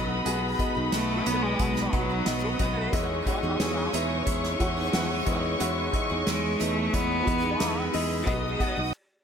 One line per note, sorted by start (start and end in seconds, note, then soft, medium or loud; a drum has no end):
0.00 0.20 B1 loud
0.00 0.24 F#3 medium
0.00 0.25 B3 medium
0.00 0.25 B3 loud
0.00 0.25 D#4 medium
0.00 0.26 F#4 medium
0.00 2.95 A4 loud
0.00 2.89 B4 medium
0.00 8.93 B4 medium
0.00 0.60 D#5 loud
0.00 2.89 D#5 medium
0.00 1.60 F#5 medium
0.00 2.89 F#5 medium
0.00 2.89 B5 loud
0.00 5.56 D#6 medium
0.25 0.53 B1 loud
0.25 1.22 B2 medium
0.25 0.76 F#3 medium
0.25 0.53 B3 loud
0.25 0.76 B3 medium
0.25 0.75 D#4 medium
0.25 0.53 F#4 loud
0.25 0.74 F#4 medium
0.25 0.54 G#4 loud
0.25 closed hi-hat medium
0.58 0.86 B3 medium
0.58 0.86 F#4 medium
0.58 0.87 D#5 medium
0.58 kick medium
0.58 closed hi-hat medium
0.75 0.90 B1 loud
0.75 1.25 B3 medium
0.75 1.25 D#4 medium
0.75 1.26 F#4 medium
0.92 1.20 B1 loud
0.92 1.28 A3 medium
0.92 1.19 B3 medium
0.92 1.20 F#4 medium
0.92 1.20 D#5 medium
0.92 snare loud
0.92 closed hi-hat loud
1.25 1.54 B1 medium
1.25 1.59 B2 medium
1.25 1.58 F#3 medium
1.25 1.53 B3 medium
1.25 1.44 B3 loud
1.25 1.59 B3 medium
1.25 1.59 D#4 loud
1.25 1.54 F#4 medium
1.25 1.60 F#4 medium
1.25 1.54 C#5 medium
1.25 closed hi-hat medium
1.43 1.92 G#3 loud
1.58 1.87 B1 loud
1.58 2.10 F#3 medium
1.58 1.86 B3 medium
1.58 2.10 B3 medium
1.58 2.09 D#4 medium
1.58 1.87 F#4 medium
1.58 2.08 F#4 medium
1.58 1.87 F#5 medium
1.58 kick medium
1.58 closed hi-hat medium
1.76 snare soft
1.91 2.21 B1 loud
1.91 2.55 F#3 medium
1.91 2.20 B3 medium
1.91 2.20 F#4 medium
1.91 2.21 D#5 medium
1.91 kick medium
1.91 closed hi-hat medium
2.09 2.59 B3 soft
2.09 2.60 D#4 medium
2.09 2.60 F#4 medium
2.25 2.54 B1 loud
2.25 2.53 B3 medium
2.25 2.54 F#4 medium
2.25 2.54 D#5 loud
2.25 snare loud
2.25 closed hi-hat medium
2.58 2.87 B1 loud
2.58 2.93 F#3 medium
2.58 2.86 B3 loud
2.58 2.93 B3 medium
2.58 2.93 D#4 medium
2.58 2.87 F#4 medium
2.58 2.94 F#4 medium
2.58 2.87 D#5 loud
2.58 kick medium
2.58 closed hi-hat medium
2.92 3.20 E2 loud
2.92 3.89 E3 medium
2.92 3.43 E3 medium
2.92 3.20 G#3 loud
2.92 3.43 B3 medium
2.92 3.42 D#4 medium
2.92 3.20 E4 loud
2.92 3.42 G#4 medium
2.92 7.23 C#5 medium
2.92 8.23 D#5 medium
2.92 3.21 D#5 loud
2.92 8.23 G#5 medium
2.92 7.23 C#6 loud
2.92 kick loud
2.92 closed hi-hat medium
3.25 3.53 G#3 medium
3.25 3.54 E4 medium
3.25 3.54 F#4 medium
3.25 kick medium
3.25 closed hi-hat medium
3.43 3.57 E2 medium
3.43 3.93 E3 medium
3.43 3.93 B3 medium
3.43 3.93 D#4 medium
3.43 3.93 G#4 medium
3.59 3.87 E2 loud
3.59 3.87 G#3 medium
3.59 3.87 E4 medium
3.59 3.88 G#4 loud
3.59 snare loud
3.59 closed hi-hat loud
3.92 4.27 E2 medium
3.92 4.21 E2 medium
3.92 4.27 B2 medium
3.92 4.25 E3 loud
3.92 4.20 G#3 medium
3.92 4.26 B3 medium
3.92 4.27 D#4 medium
3.92 4.21 E4 medium
3.92 4.27 G#4 loud
3.92 4.21 E5 medium
3.92 closed hi-hat medium
4.26 4.54 E2 loud
4.26 4.77 E3 medium
4.26 4.53 G#3 medium
4.26 4.77 B3 medium
4.26 4.54 E4 medium
4.26 4.75 G#4 medium
4.26 4.54 E5 medium
4.26 kick medium
4.26 closed hi-hat loud
4.43 snare soft
4.59 4.88 E2 medium
4.59 4.87 G#3 medium
4.59 4.87 E4 medium
4.59 4.88 F#5 loud
4.59 kick medium
4.59 closed hi-hat medium
4.77 5.25 E3 soft
4.77 5.26 B3 medium
4.77 5.26 D#4 soft
4.77 5.27 G#4 medium
4.92 5.21 E2 loud
4.92 5.20 G#3 loud
4.92 5.21 E4 loud
4.92 5.21 F#5 loud
4.92 snare loud
4.92 closed hi-hat medium
5.25 5.54 E2 medium
5.25 5.58 E3 medium
5.25 5.53 G#3 loud
5.25 5.59 B3 medium
5.25 5.60 D#4 medium
5.25 5.54 E4 loud
5.25 5.61 G#4 medium
5.25 5.54 D#5 loud
5.25 kick medium
5.25 closed hi-hat medium
5.59 5.88 E2 loud
5.59 6.10 E3 medium
5.59 6.56 E3 medium
5.59 5.87 G#3 loud
5.59 6.10 B3 medium
5.59 6.09 D#4 medium
5.59 5.87 E4 loud
5.59 5.88 F#4 loud
5.59 6.08 G#4 medium
5.59 8.25 C#6 medium
5.59 closed hi-hat loud
5.92 6.20 G#3 medium
5.92 6.21 E4 medium
5.92 6.21 D#5 medium
5.92 kick medium
5.92 closed hi-hat medium
6.10 6.24 E2 medium
6.10 6.59 E3 soft
6.10 6.60 B3 soft
6.10 6.60 D#4 medium
6.10 6.60 G#4 medium
6.25 6.55 E2 loud
6.25 6.53 G#3 medium
6.25 6.62 G#3 medium
6.25 6.54 E4 medium
6.25 6.54 G#4 medium
6.25 snare loud
6.25 closed hi-hat medium
6.59 6.93 E2 medium
6.59 6.88 E2 medium
6.59 6.94 B2 medium
6.59 6.92 E3 medium
6.59 6.87 G#3 medium
6.59 6.95 A3 medium
6.59 6.93 B3 medium
6.59 6.93 D#4 medium
6.59 6.87 E4 medium
6.59 6.94 G#4 loud
6.59 6.88 D#5 medium
6.59 closed hi-hat medium
6.92 7.21 E2 loud
6.92 7.43 E3 medium
6.92 7.20 G#3 medium
6.92 7.94 B3 loud
6.92 7.44 B3 medium
6.92 7.43 D#4 medium
6.92 7.21 E4 medium
6.92 7.42 G#4 medium
6.92 7.21 D#5 medium
6.92 kick medium
6.92 closed hi-hat loud
7.25 7.54 E2 medium
7.25 7.53 G#3 medium
7.25 7.54 E4 medium
7.25 8.25 B4 medium
7.25 7.54 D#5 medium
7.25 8.25 B5 medium
7.25 kick loud
7.25 closed hi-hat medium
7.43 7.92 E3 soft
7.43 7.93 B3 medium
7.43 7.93 D#4 medium
7.43 7.94 G#4 medium
7.59 7.88 E2 medium
7.59 7.87 G#3 medium
7.59 7.87 E4 medium
7.59 7.88 D#5 loud
7.59 snare loud
7.59 closed hi-hat medium
7.92 8.21 E2 medium
7.92 8.26 E3 medium
7.92 8.20 G#3 loud
7.92 8.26 B3 medium
7.92 8.26 D#4 medium
7.92 8.21 E4 loud
7.92 8.28 G#4 medium
7.92 8.21 D#5 loud
7.92 open hi-hat medium
8.26 8.54 B1 loud
8.26 8.93 B2 medium
8.26 8.77 F#3 medium
8.26 8.54 B3 loud
8.26 8.77 B3 medium
8.26 8.76 D#4 medium
8.26 8.54 F#4 medium
8.26 8.75 F#4 medium
8.26 8.93 D#5 medium
8.26 8.55 D#5 loud
8.26 8.93 F#5 medium
8.26 8.93 D#6 medium
8.26 kick loud
8.26 closed hi-hat medium
8.59 8.87 B3 medium
8.59 8.87 F#4 medium
8.59 8.88 F#5 medium
8.59 kick medium
8.59 closed hi-hat medium
8.76 8.91 B1 medium
8.76 8.93 B3 medium
8.76 8.93 D#4 medium
8.76 8.93 F#4 medium